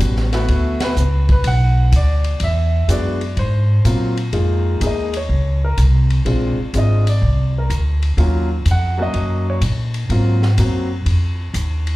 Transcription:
Already playing: G3 B3 C#4 F#4
0.00 A1, kick, hi-hat pedal, ride
0.16 snare
0.32 A3 B3 E4 F#4, snare, ride
0.48 D2, kick, ride
0.80 B4, snare, ride
0.96 C#2, hi-hat pedal
1.29 B4, kick, ride
1.44 B1 F#5, kick, ride
1.92 D2, kick, hi-hat pedal, ride
1.96 D5
2.24 ride
2.40 E2 E5, kick, ride
2.88 F#2 G#3 B3 D4 F#4 D5, kick, hi-hat pedal, ride
3.21 ride
3.37 G#2 C5, kick, ride
3.85 A#2 F#3 A#3 C4 F4, kick, hi-hat pedal, ride
4.17 ride
4.33 F2 G#3 A#3 D#4 F4, kick, ride
4.81 D#2 G#3 A#3 D#4 G#4, kick, hi-hat pedal, ride
4.87 D#5
5.14 C#5, ride
5.29 C#2, kick
5.64 A#4
5.78 C2, kick, hi-hat pedal, ride
6.10 ride
6.25 A#1 G#3 C4 D4 F4, kick, ride
6.57 muted upright bass stroke
6.73 G#1 G#3 C4 D4 F4, kick, hi-hat pedal, ride
6.78 D#5
7.07 D5, ride
7.22 C2, kick
7.58 A#4
7.70 D2, kick, hi-hat pedal, ride
8.03 ride
8.17 D#2 F#3 A#3 C#4 F4, kick, ride
8.65 F2, kick, hi-hat pedal, ride
8.71 F#5
8.98 F#3 A#3 C#4 F#4
9.02 D#5
9.13 F#2, kick, ride
9.50 C#5
9.61 A#2, kick, hi-hat pedal, ride
9.94 ride
10.09 G#2 F#3 A#3 C4 F4, kick, ride
10.42 snare
10.58 F#2 F#3 A#3 C4 F#4, kick, hi-hat pedal, ride
11.06 F2, kick, ride
11.54 D#2, kick, hi-hat pedal, ride
11.87 ride

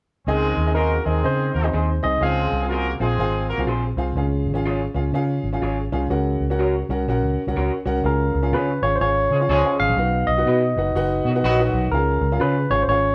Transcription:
0.27 C#2 C#3 D#3 G#3 C4 D#4 G#4 D#5
0.57 D#2
0.66 C4 D#4 G#4 D#5
0.74 A#3 D#4 F#4 G#4 A#4 C5
1.05 D#2 D#3 G#3 C4 D#4 G#4 D#5
1.23 C#3 C4 D#4 G#4 C5 D#5
1.53 D#2 A#3 F#4 A#4
1.64 C4 D#4 G#4 D#5
1.73 D#2 D#4 G#4 C5
2.03 C2 C4 D#4 G#4 D#5
2.20 C#2 F3 G#3 C4 C#4 F4 G#4 F5
2.52 C2
2.62 C4 F4 G#4 F5
2.69 A#3 F4 F#4 G#4 A#4 C5
3.00 A#1 F3 G#3 C4 F4 G#4 F5
3.18 G#1 C4 F4 G#4 F5
3.49 A#3 F#4 A#4
3.58 C2 C4 F4 G#4 F5
3.66 A#1 F4 G#4 C5
3.97 C2 C4 F4 G#4 F5
4.15 C#2 C#3 C#4 F4 G#4 F5
4.46 G#1
4.54 C#4 F4 G#4 F5
4.66 F4 G#4 C#5
4.94 C#2 C#4 F4 G#4 F5
5.13 C#3 C#4 F4 G#4 F5
5.44 G#1
5.53 C#4 F4 G#4 F5
5.62 G#1 F4 G#4 C#5
5.92 C2 C#4 F4 G#4 F5
6.10 C#2 C#3 C#4 F#4 A#4 F#5
6.40 C#2
6.50 C#4 F#4 A#4 F#5
6.59 F#4 A#4 C#5
6.89 C2 C#4 F#4 A#4 F#5
7.08 A#1 C#4 F#4 A#4 F#5
7.23 C#2
7.47 C2 C#4 F#4 A#4 F#5
7.56 C#2 F#4 A#4 C#5
7.85 C2 C#4 F#4 A#4 F#5
8.04 C#2 C#3 C#4 F4 G#4 A#4 F5
8.34 C#2
8.43 C#4 F4 G#4 F5
8.52 C#3 F4 G#4 B4 C#5
8.82 G#1 C#4 F4 G#4 C#5 F5
8.96 C5
9.00 G#1 C#4 F4 G#4 C#5 F5
9.31 C#3 F3 G#3 C#4 G#4
9.41 C#4 F4 G#4 F5
9.49 C#2 F3 G#3 C#4 F4 G#4 C#5
9.65 C#4 F4 G#4 F5
9.80 G#1 F5
9.88 A#1
9.97 B1 B2 D#4 F#4 B4 F#5
10.27 B1 D#5
10.37 D#4 F#4 B4 F#5
10.46 B2 F#4 B4 D#5
10.76 F#1 D#4 F#4 B4 F#5
10.95 F#1 D#4 F#4 B4 F#5
11.25 B2 D#3 F#3 B3 F#4
11.34 D#4 F#4 B4 F#5
11.43 A#1 D#3 F#3 B3 F#4 B4 D#5
11.60 D#4 F#4 B4 F#5
11.73 B1
11.91 C#2 C#3 C#4 F4 G#4 A#4 F5
12.21 C#2
12.32 C#4 F4 G#4 F5
12.40 C#3 F4 G#4 B4 C#5
12.70 G#1 C#4 F4 G#4 C#5 F5
12.82 C5
12.88 G#1 C#4 F4 G#4 C#5 F5

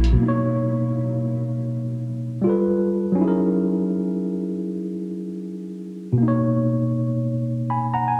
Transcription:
Already playing: A#1 F#3 A#3 E4 G#4 A#4 D#5
0.04 closed hi-hat
0.13 B2
0.18 A#3
0.23 D#4
0.28 C#5
2.42 G3 F4
2.47 A4 B4
3.12 F#3 C#4
3.18 D#4 E4
3.25 G#4 A#4
6.13 B2
6.18 A#3
6.23 D#4
6.28 C#5
7.70 G#5 B5
7.94 F#5 A#5
8.08 G#5

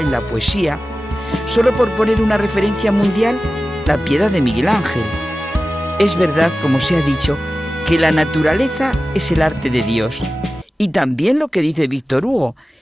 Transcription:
Already playing: C#3 G#3 E4 G#4 B4 D#5
0.06 B1 G#4, floor tom
0.48 C#2 C#3 A3 B3 F#4 A4, kick, floor tom
0.90 A3
1.11 C#2, floor tom
1.31 E4, snare
1.74 C#4, floor tom
2.17 C#2 A3, kick, floor tom
2.59 E4
3.01 F#4 G#4, snare
3.43 D#2 C#4, floor tom
3.85 E2 E3 D#4 G#4 B4, kick, floor tom
4.28 B3
4.50 E2, floor tom
4.70 G#4 C#5, snare
5.13 D#4, floor tom
5.55 E2 B3 D#5, kick, floor tom
5.98 G#4
6.40 G#2 D#4 C#5, snare
6.82 C#2 G#4, floor tom
7.24 D#2 D#3 G#3 F#4 B4, kick, floor tom
7.67 B3
7.87 D#2, floor tom
8.09 D#3, snare
8.51 B3, floor tom
8.93 C#2 C#3 E4, kick, floor tom
9.35 G#3, kick
9.57 floor tom
9.78 G#4 E5, snare
10.20 B1 E4 F#5, snare
10.44 snare

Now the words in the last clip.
en la poesía. Solo por poner una referencia mundial, la piedad de Miguel Ángel. Es verdad, como se ha dicho, que la naturaleza es el arte de Dios. Y también lo que dice Víctor Hugo,